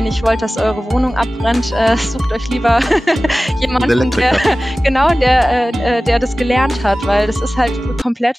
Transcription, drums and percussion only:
0.11 kick
0.26 cross-stick, closed hi-hat, high bongo
0.58 closed hi-hat, low bongo
0.90 kick, closed hi-hat
1.08 high bongo
1.23 closed hi-hat
1.55 snare, clap, closed hi-hat, high bongo
1.87 closed hi-hat, low bongo
2.04 high bongo
2.19 kick, closed hi-hat
2.51 closed hi-hat, high bongo
2.69 kick
2.83 cross-stick, snare, clap, closed hi-hat, high bongo
3.16 closed hi-hat, low bongo
3.48 kick, closed hi-hat
3.65 high bongo
3.81 closed hi-hat
4.12 snare, clap, closed hi-hat, high bongo
4.45 snare, clap, closed hi-hat, low bongo
4.62 high bongo
4.77 kick, closed hi-hat
5.09 kick, closed hi-hat, high bongo
5.27 kick
5.41 cross-stick, closed hi-hat, high bongo
5.74 closed hi-hat, low bongo
6.06 kick, closed hi-hat
6.23 high bongo
6.39 closed hi-hat
6.70 snare, clap, closed hi-hat, high bongo
7.03 closed hi-hat, low bongo
7.20 high bongo
7.35 closed hi-hat
7.67 closed hi-hat, high bongo

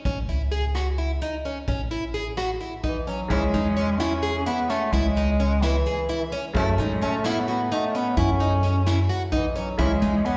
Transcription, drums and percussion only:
0.05 kick, closed hi-hat
0.28 closed hi-hat
0.52 closed hi-hat
0.75 cross-stick, closed hi-hat
0.98 closed hi-hat
1.21 closed hi-hat
1.45 closed hi-hat
1.68 kick, closed hi-hat
1.91 closed hi-hat
2.15 closed hi-hat
2.38 cross-stick, closed hi-hat
2.61 closed hi-hat
2.84 kick, closed hi-hat
3.07 closed hi-hat
3.30 kick, closed hi-hat
3.54 closed hi-hat
3.77 closed hi-hat
4.00 snare, closed hi-hat
4.23 closed hi-hat
4.46 closed hi-hat
4.69 snare, closed hi-hat
4.92 kick, closed hi-hat
5.16 closed hi-hat
5.39 closed hi-hat
5.62 snare, closed hi-hat
5.85 closed hi-hat
6.08 closed hi-hat
6.31 closed hi-hat
6.55 kick, closed hi-hat
6.78 closed hi-hat
7.01 closed hi-hat
7.24 snare, closed hi-hat
7.48 closed hi-hat
7.71 closed hi-hat
7.94 closed hi-hat
8.17 kick, closed hi-hat
8.41 closed hi-hat
8.64 closed hi-hat
8.87 snare, closed hi-hat
9.10 closed hi-hat
9.33 kick, closed hi-hat
9.56 closed hi-hat
9.79 kick, closed hi-hat
10.01 closed hi-hat
10.25 closed hi-hat

